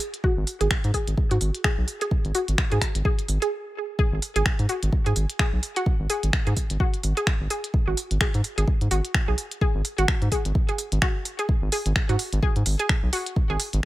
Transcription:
0.00 open hi-hat medium
0.14 closed hi-hat soft
0.24 0.33 F#4 medium
0.24 kick loud
0.37 0.44 G#1 loud
0.47 open hi-hat medium
0.61 0.68 G#1 medium
0.61 0.63 G#4 medium
0.61 closed hi-hat medium
0.71 finger snap medium
0.71 kick loud
0.84 0.91 G#2 loud
0.84 closed hi-hat soft
0.94 0.98 G#4 medium
0.94 kick medium
0.94 open hi-hat medium
1.08 1.15 G#1 medium
1.08 closed hi-hat medium
1.18 kick loud
1.31 1.38 G#2 medium
1.31 1.38 F#4 medium
1.31 closed hi-hat soft
1.41 1.51 G#1 medium
1.41 open hi-hat medium
1.55 closed hi-hat medium
1.64 1.68 G#4 medium
1.64 finger snap medium
1.64 kick loud
1.78 1.85 B1 medium
1.88 open hi-hat medium
2.01 2.04 G#4 medium
2.01 closed hi-hat medium
2.11 kick loud
2.25 2.32 G#1 loud
2.25 closed hi-hat soft
2.35 2.44 F#4 medium
2.35 open hi-hat medium
2.48 2.55 G#1 medium
2.48 closed hi-hat medium
2.58 finger snap loud
2.58 kick loud
2.72 2.79 G#2 loud
2.72 2.74 G#4 medium
2.72 closed hi-hat soft
2.82 finger snap medium
2.82 kick medium
2.82 open hi-hat medium
2.95 3.02 G#1 medium
2.95 closed hi-hat medium
3.05 3.09 G#4 medium
3.05 kick loud
3.19 closed hi-hat soft
3.28 3.38 G#1 medium
3.28 open hi-hat medium
3.42 3.49 G#4 medium
3.42 closed hi-hat medium
3.99 4.02 G#4 medium
3.99 kick loud
4.12 4.19 G#1 loud
4.22 open hi-hat medium
4.36 4.43 G#1 medium
4.36 4.38 G#4 medium
4.36 closed hi-hat medium
4.46 finger snap medium
4.46 kick loud
4.59 4.66 G#2 loud
4.59 closed hi-hat soft
4.69 4.78 F#4 medium
4.69 open hi-hat medium
4.83 4.90 G#1 medium
4.83 closed hi-hat medium
4.93 kick loud
5.06 5.13 G#2 medium
5.06 5.09 G#4 medium
5.06 closed hi-hat soft
5.16 5.26 G#1 medium
5.16 open hi-hat medium
5.30 closed hi-hat medium
5.39 5.43 G#4 medium
5.39 finger snap loud
5.39 kick loud
5.53 5.60 B1 medium
5.63 open hi-hat loud
5.76 5.83 F#4 medium
5.76 closed hi-hat medium
5.86 kick loud
6.00 6.07 G#1 loud
6.10 6.13 G#4 medium
6.10 open hi-hat loud
6.23 6.30 G#1 medium
6.23 closed hi-hat medium
6.33 finger snap loud
6.33 kick loud
6.47 6.54 G#2 loud
6.47 6.49 G#4 medium
6.47 closed hi-hat soft
6.57 kick medium
6.57 open hi-hat loud
6.70 6.77 G#1 medium
6.70 closed hi-hat medium
6.80 6.89 F#4 medium
6.80 kick loud
6.94 closed hi-hat soft
7.03 7.13 G#1 medium
7.03 open hi-hat loud
7.17 7.20 G#4 medium
7.17 closed hi-hat medium
7.27 finger snap medium
7.27 kick loud
7.41 7.48 G#1 medium
7.50 7.54 G#4 medium
7.50 open hi-hat loud
7.64 closed hi-hat soft
7.74 kick loud
7.87 7.94 G#1 loud
7.87 7.94 F#4 medium
7.97 open hi-hat loud
8.11 8.18 G#1 medium
8.11 closed hi-hat medium
8.21 8.24 G#4 medium
8.21 finger snap loud
8.21 kick loud
8.34 8.41 G#2 loud
8.34 closed hi-hat soft
8.44 open hi-hat medium
8.58 8.65 G#1 medium
8.58 8.60 G#4 medium
8.58 closed hi-hat medium
8.68 kick loud
8.81 8.88 G#2 medium
8.81 closed hi-hat soft
8.91 9.01 G#1 medium
8.91 9.00 F#4 medium
8.91 open hi-hat medium
9.05 closed hi-hat medium
9.14 finger snap medium
9.14 kick loud
9.28 9.35 B1 medium
9.28 9.31 G#4 medium
9.38 open hi-hat medium
9.52 closed hi-hat medium
9.61 9.65 G#4 medium
9.61 kick loud
9.75 9.82 G#1 loud
9.85 open hi-hat loud
9.98 10.05 G#1 medium
9.98 10.05 F#4 medium
9.98 closed hi-hat soft
10.08 finger snap medium
10.08 kick loud
10.22 10.29 G#2 loud
10.22 closed hi-hat soft
10.32 10.35 G#4 medium
10.32 kick medium
10.32 open hi-hat loud
10.45 10.52 G#1 medium
10.45 closed hi-hat medium
10.55 kick loud
10.69 10.71 G#4 medium
10.69 closed hi-hat soft
10.78 open hi-hat medium
10.92 10.99 G#1 medium
10.92 closed hi-hat medium
11.02 11.11 F#4 medium
11.02 finger snap medium
11.02 kick loud
11.25 open hi-hat loud
11.39 11.42 G#4 medium
11.39 closed hi-hat soft
11.49 kick loud
11.62 11.69 G#1 loud
11.72 11.76 G#4 medium
11.72 open hi-hat medium
11.86 11.93 G#1 medium
11.86 closed hi-hat medium
11.96 finger snap medium
11.96 kick loud
12.09 12.16 G#2 loud
12.09 12.16 F#4 medium
12.09 closed hi-hat soft
12.19 open hi-hat medium
12.33 12.40 G#1 medium
12.33 closed hi-hat medium
12.43 12.46 G#4 medium
12.43 kick loud
12.56 12.63 G#2 medium
12.56 closed hi-hat soft
12.66 12.76 G#1 medium
12.66 open hi-hat medium
12.79 12.82 G#4 medium
12.79 closed hi-hat medium
12.89 finger snap medium
12.89 kick loud
13.03 13.10 B1 medium
13.13 13.22 F#4 medium
13.13 open hi-hat medium
13.13 open hi-hat loud
13.26 closed hi-hat medium
13.36 kick loud
13.50 13.57 G#1 loud
13.50 13.52 G#4 medium
13.60 open hi-hat medium
13.73 13.80 G#1 medium
13.73 closed hi-hat medium

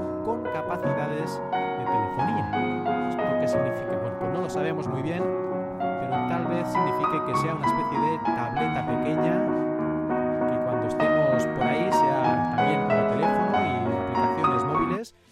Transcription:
0.00 0.88 F#2 soft
0.00 0.66 F#3 soft
0.00 0.47 D#4 soft
0.00 0.30 B4 soft
0.30 0.44 B4 soft
0.45 0.77 D#4 soft
0.45 0.83 B4 medium
0.66 0.85 F#3 soft
0.83 1.18 F#1 soft
0.83 1.53 C#5 medium
1.20 1.50 F#3 soft
1.20 1.51 C#4 soft
1.20 1.51 A#4 soft
1.53 1.84 F#3 soft
1.53 1.84 C#4 soft
1.53 1.84 A#4 soft
1.53 1.87 F#5 medium
1.86 2.18 F#3 soft
1.86 2.18 C#4 soft
1.86 2.18 A#4 soft
1.86 2.20 A#5 medium
2.19 2.53 G#1 soft
2.19 2.53 G#5 medium
2.53 2.84 F3 soft
2.53 2.84 B3 soft
2.53 2.84 G#4 soft
2.53 2.86 F#5 medium
2.86 3.17 F3 soft
2.86 3.17 B3 soft
2.86 3.17 G#4 soft
2.86 3.19 F5 medium
3.19 3.50 F3 soft
3.19 3.50 B3 soft
3.19 3.51 G#4 soft
3.19 3.53 D#5 medium
3.53 3.86 A#1 soft
3.53 5.49 C#5 medium
3.88 4.17 F#3 soft
3.88 4.17 C#4 soft
3.88 4.18 F#4 soft
4.20 4.50 F#3 soft
4.20 4.50 C#4 soft
4.20 4.50 F#4 soft
4.54 4.82 F#3 soft
4.54 4.83 C#4 soft
4.54 4.83 F#4 soft
4.85 5.17 A#1 soft
5.19 5.47 F#3 soft
5.19 5.47 C#4 soft
5.19 5.48 F#4 soft
5.51 5.79 F#3 soft
5.51 5.79 C#4 soft
5.51 5.79 F#4 soft
5.80 6.10 F#3 soft
5.80 6.10 C#4 soft
5.80 6.10 F#4 soft
5.80 6.12 F5 medium
6.12 6.43 B1 soft
6.12 6.73 F#5 medium
6.44 6.71 F#3 soft
6.44 6.71 D#4 soft
6.44 6.72 F#4 soft
6.75 7.02 F#3 soft
6.75 7.03 D#4 soft
6.75 7.03 F#4 soft
6.75 7.04 B5 medium
7.04 7.32 F#3 soft
7.04 7.32 D#4 soft
7.04 7.33 F#4 soft
7.04 7.34 D#6 medium
7.34 7.64 C#2 soft
7.34 7.64 C#6 medium
7.63 7.93 A#3 soft
7.63 7.93 E4 soft
7.63 7.95 B5 medium
7.94 8.24 A#3 soft
7.94 8.24 E4 soft
7.94 8.26 A#5 medium
8.25 8.54 A#3 soft
8.25 8.54 E4 soft
8.25 8.56 G#5 medium
8.56 8.86 D#2 medium
8.56 10.40 F#5 medium
8.87 9.14 B3 soft
8.87 9.14 D#4 soft
8.87 9.14 F#4 soft
9.17 9.44 B3 soft
9.17 9.44 D#4 soft
9.17 9.44 F#4 medium
9.47 9.75 B3 soft
9.47 9.75 D#4 soft
9.47 9.75 F#4 soft
9.78 10.08 D#2 medium
10.09 10.37 B3 soft
10.09 10.38 D#4 medium
10.09 10.38 F#4 medium
10.41 10.69 B3 soft
10.41 10.69 D#4 soft
10.41 10.69 F#4 soft
10.72 10.99 B3 soft
10.72 10.99 D#4 soft
10.72 11.00 F#4 soft
11.00 11.31 D#2 medium
11.00 11.62 D#5 medium
11.32 11.59 A#3 soft
11.32 11.59 D#4 soft
11.32 11.60 F#4 soft
11.61 11.91 A#3 medium
11.61 11.91 D#4 soft
11.61 11.91 F#4 soft
11.61 11.93 F#5 medium
11.92 12.22 A#3 soft
11.92 12.23 D#4 soft
11.92 12.23 F#4 medium
11.92 12.25 A#5 medium
12.24 12.57 E2 medium
12.24 12.58 G#5 medium
12.58 12.88 G#3 medium
12.58 12.88 C#4 medium
12.58 12.88 B4 medium
12.58 12.90 F#5 loud
12.90 13.20 G#3 soft
12.90 13.20 C#4 soft
12.90 13.20 B4 soft
12.90 13.22 E5 medium
13.22 13.51 G#3 soft
13.22 13.51 C#4 soft
13.22 13.52 B4 soft
13.22 13.53 G#5 medium
13.54 13.84 F#2 medium
13.54 14.15 F#5 medium
13.85 14.12 A#3 soft
13.85 14.13 C#4 soft
13.85 14.13 F#4 medium
14.15 14.43 A#3 soft
14.15 14.44 C#4 medium
14.15 14.44 F#4 medium
14.15 14.46 A#5 medium
14.44 14.74 A#3 soft
14.44 14.74 C#4 soft
14.44 14.75 F#4 soft
14.44 14.76 D#6 medium
14.75 14.98 E2 medium
14.75 14.98 C#6 medium

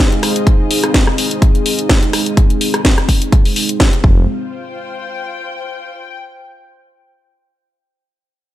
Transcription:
0.00 4.00 G#3 medium
0.00 4.00 C4 medium
0.00 4.00 D#4 medium
0.00 4.03 F4 medium
0.00 4.00 G#4 medium
0.00 4.04 C5 medium
0.00 4.04 D#5 medium
0.12 closed hi-hat soft
0.23 cross-stick medium
0.23 open hi-hat loud
0.36 closed hi-hat medium
0.47 kick loud
0.47 closed hi-hat medium
0.71 open hi-hat loud
0.84 cross-stick medium
0.84 closed hi-hat medium
0.94 kick loud
0.94 snare loud
0.94 closed hi-hat medium
1.07 cross-stick medium
1.18 open hi-hat loud
1.31 closed hi-hat medium
1.42 kick loud
1.42 closed hi-hat medium
1.55 closed hi-hat soft
1.66 open hi-hat loud
1.79 closed hi-hat medium
1.89 kick loud
1.89 snare loud
1.89 closed hi-hat medium
2.03 closed hi-hat soft
2.13 cross-stick medium
2.13 open hi-hat loud
2.26 closed hi-hat medium
2.37 kick loud
2.37 closed hi-hat medium
2.50 closed hi-hat soft
2.61 open hi-hat loud
2.74 cross-stick medium
2.74 closed hi-hat medium
2.85 kick loud
2.85 snare loud
2.85 closed hi-hat medium
2.98 cross-stick medium
2.98 closed hi-hat soft
3.09 kick medium
3.09 open hi-hat loud
3.22 closed hi-hat medium
3.32 kick loud
3.32 closed hi-hat medium
3.45 open hi-hat medium
3.56 open hi-hat loud
3.69 closed hi-hat medium
3.80 kick loud
3.80 snare loud
3.80 closed hi-hat medium
3.93 closed hi-hat soft
4.04 4.26 F1 loud
4.04 5.90 F4 medium
4.04 kick loud
4.11 5.90 C5 medium
4.43 6.14 G5 medium

